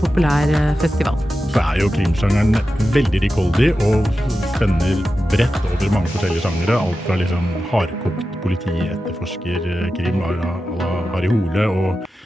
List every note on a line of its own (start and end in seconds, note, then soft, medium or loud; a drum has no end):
0.00 2.01 A#3 medium
0.00 2.01 D#4 medium
0.00 2.01 G4 medium
0.00 2.01 D#5 medium
0.00 2.01 G5 medium
0.04 0.15 C#2 loud
0.04 0.77 D#3 medium
0.04 0.77 A#3 medium
0.04 0.77 D#4 loud
0.04 kick loud
0.04 shaker soft
0.18 0.28 C#2 medium
0.18 0.26 A#3 loud
0.18 shaker soft
0.30 0.40 C#2 medium
0.30 open hi-hat loud
0.30 shaker medium
0.42 0.53 C#2 medium
0.42 0.55 D#4 medium
0.42 shaker soft
0.55 0.65 D#2 loud
0.55 kick loud
0.55 clap loud
0.55 shaker soft
0.68 0.78 D#2 medium
0.68 0.80 G4 medium
0.68 shaker soft
0.80 0.91 D#2 medium
0.80 2.02 D#3 loud
0.80 2.02 A#3 medium
0.80 2.02 D#4 loud
0.80 open hi-hat medium
0.80 shaker medium
0.93 1.03 D#2 medium
0.93 1.01 G3 medium
0.93 shaker soft
1.05 1.15 C#2 loud
1.05 1.13 A#3 loud
1.05 kick loud
1.05 shaker medium
1.18 1.28 C#2 medium
1.18 shaker soft
1.30 1.40 C#2 medium
1.30 1.42 D#4 medium
1.30 open hi-hat loud
1.30 shaker medium
1.42 1.53 C#2 medium
1.42 shaker soft
1.55 1.66 D#2 loud
1.55 1.63 G4 medium
1.55 kick loud
1.55 clap loud
1.55 shaker soft
1.67 1.78 D#2 medium
1.67 shaker soft
1.80 1.90 D#2 medium
1.80 1.92 G3 medium
1.80 open hi-hat medium
1.80 shaker loud
1.92 2.03 D#2 medium
1.92 2.01 A#3 medium
1.92 shaker soft
2.05 2.15 C#2 loud
2.05 2.77 C#3 medium
2.05 2.77 G#3 medium
2.05 6.01 G#3 medium
2.05 2.77 C#4 loud
2.05 6.01 C#4 medium
2.05 6.01 F4 medium
2.05 4.03 C#5 medium
2.05 6.01 F5 medium
2.05 kick loud
2.05 shaker soft
2.17 2.28 C#2 medium
2.17 2.23 F3 loud
2.17 shaker soft
2.30 2.40 C#2 medium
2.30 2.39 F4 loud
2.30 open hi-hat loud
2.30 shaker medium
2.43 2.53 C#2 medium
2.43 2.55 G#3 medium
2.43 shaker soft
2.55 2.65 C#2 loud
2.55 kick loud
2.55 clap loud
2.55 shaker soft
2.68 2.78 C#2 medium
2.68 2.76 C#4 loud
2.68 shaker soft
2.80 2.90 C#2 medium
2.80 4.02 C#3 loud
2.80 4.02 G#3 medium
2.80 4.02 C#4 loud
2.80 open hi-hat medium
2.80 shaker medium
2.92 3.03 G#1 medium
2.92 3.01 F4 medium
2.92 shaker soft
3.05 3.15 C#2 loud
3.05 3.13 F3 medium
3.05 kick loud
3.05 shaker soft
3.18 3.28 C#2 medium
3.18 shaker soft
3.30 3.40 C#2 medium
3.30 3.38 G#3 medium
3.30 open hi-hat loud
3.30 shaker medium
3.43 3.53 C#2 medium
3.43 shaker soft
3.55 3.65 C#2 loud
3.55 3.67 C#4 medium
3.55 kick loud
3.55 clap loud
3.55 shaker soft
3.68 3.78 C#2 medium
3.68 shaker soft
3.80 3.90 C#2 medium
3.80 3.85 F4 medium
3.80 open hi-hat medium
3.80 shaker medium
3.93 4.03 C#2 medium
3.93 4.04 F3 medium
3.93 shaker soft
4.05 4.15 B1 loud
4.05 4.77 C#3 loud
4.05 4.77 G#3 medium
4.05 4.77 C#4 loud
4.05 6.03 B4 medium
4.05 kick loud
4.05 shaker soft
4.17 4.28 B1 medium
4.17 4.26 G#3 loud
4.17 shaker soft
4.30 4.40 B1 medium
4.30 open hi-hat loud
4.30 shaker medium
4.42 4.53 B1 medium
4.42 4.55 C#4 medium
4.42 shaker soft
4.55 4.65 C#2 loud
4.55 kick loud
4.55 clap loud
4.55 shaker medium
4.68 4.78 C#2 medium
4.68 4.79 F4 medium
4.68 shaker soft
4.80 4.90 C#2 medium
4.80 6.02 C#3 medium
4.80 6.02 G#3 medium
4.80 6.02 C#4 loud
4.80 open hi-hat medium
4.80 shaker medium
4.93 5.03 C#2 medium
4.93 5.01 F3 medium
4.93 shaker soft
5.05 5.15 C#2 loud
5.05 5.13 G#3 loud
5.05 kick loud
5.05 shaker medium
5.18 5.28 C#2 medium
5.18 shaker soft
5.30 5.40 C#2 medium
5.30 5.42 C#4 medium
5.30 open hi-hat loud
5.30 shaker medium
5.43 5.53 C#2 medium
5.43 clap soft
5.43 shaker soft
5.55 5.65 C#2 loud
5.55 5.63 F4 medium
5.55 kick loud
5.55 clap loud
5.55 shaker medium
5.68 5.78 C#2 medium
5.68 shaker soft
5.80 5.90 C#2 loud
5.80 5.92 F3 medium
5.80 open hi-hat medium
5.80 shaker medium
5.92 6.03 C#2 medium
5.92 6.01 G#3 medium
5.92 shaker soft
6.05 6.77 G#2 medium
6.05 6.77 D#3 medium
6.05 6.77 G#3 loud
6.05 10.01 G#3 medium
6.05 12.05 B3 medium
6.05 12.05 D#4 medium
6.05 10.01 B4 medium
6.05 12.05 D#5 medium
6.05 cross-stick soft
6.05 downlifter medium
6.18 6.23 G#3 medium
6.30 6.38 G#4 loud
6.43 6.54 B3 medium
6.68 6.76 D#4 medium
6.80 8.02 G#2 medium
6.80 8.02 D#3 medium
6.80 8.02 G#3 loud
6.93 7.01 G#4 medium
6.93 cross-stick medium
7.05 7.14 G#3 medium
7.30 7.38 B3 medium
7.55 7.67 D#4 medium
7.80 7.85 G#4 medium
7.80 cross-stick soft
7.93 8.05 G#3 medium
8.05 8.77 G#2 medium
8.05 8.77 D#3 medium
8.05 8.77 G#3 loud
8.18 8.26 B3 medium
8.43 8.55 D#4 medium
8.68 8.80 G#4 medium
8.68 cross-stick soft
8.80 10.02 G#2 medium
8.80 10.02 D#3 medium
8.80 10.02 G#3 loud
8.93 9.01 G#3 medium
9.05 9.14 B3 loud
9.30 9.42 D#4 medium
9.55 9.64 G#4 medium
9.55 cross-stick soft
9.80 9.92 G#3 medium
9.93 10.01 B3 medium
10.05 10.77 B2 medium
10.05 10.77 F#3 medium
10.05 10.77 B3 loud
10.05 12.05 F#4 medium
10.05 12.05 F#5 medium
10.18 10.23 F#3 medium
10.30 10.39 F#4 loud
10.43 10.55 B3 medium
10.43 cross-stick soft
10.68 10.76 D#4 loud
10.80 12.02 B2 medium
10.80 12.02 F#3 medium
10.80 12.02 B3 loud
10.93 11.01 F#4 medium
11.05 11.14 F#3 medium
11.30 11.39 B3 medium
11.30 cross-stick soft
11.55 11.67 D#4 medium
11.80 11.85 F#4 medium
11.93 12.05 F#3 medium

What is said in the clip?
populær eh, festival. Så er jo krimsjangeren veldig rikholdig og spenner bredt over mange forskjellige sjangere. Alt fra liksom hardkokt politietterforskerkrim à la Harry Hole og